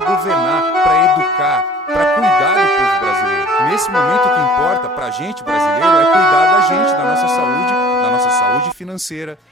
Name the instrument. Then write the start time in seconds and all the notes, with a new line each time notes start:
bandoneon
0.05 F#4 F#5
0.29 E4 E5
0.74 F#4 F#5
1.19 F#4 F#5
1.88 D4 D5
2.22 F#4 F#5
2.56 G4 G5
3.01 F#4 F#5
3.24 G4 G5
3.46 A4 A5
3.70 G#4 G#5
3.93 B3 B4
5.47 D4 D5
5.81 E4 E5
6.13 F#4 F#5
6.70 C#4 C#5
7.03 B3 B4